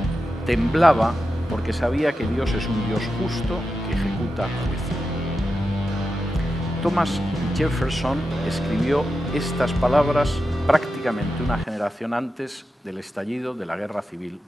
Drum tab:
CC |x-x-x-x-x-x-x-x-|x-x-x-x-x-x-----|x-x-x-x-x-x-x-x-|
SD |----o------oo---|----o------oo-o-|----o------oo---|
T2 |----------------|-------------o--|----------------|
FT |----------------|---------------o|----------------|
BD |o-o-------o---o-|o--o--o---o-----|o-------o-o----o|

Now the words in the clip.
temblaba porque sabía que Dios es un Dios justo que ejecuta juicio. Thomas Jefferson escribió estas palabras prácticamente una generación antes del estallido de la Guerra Civil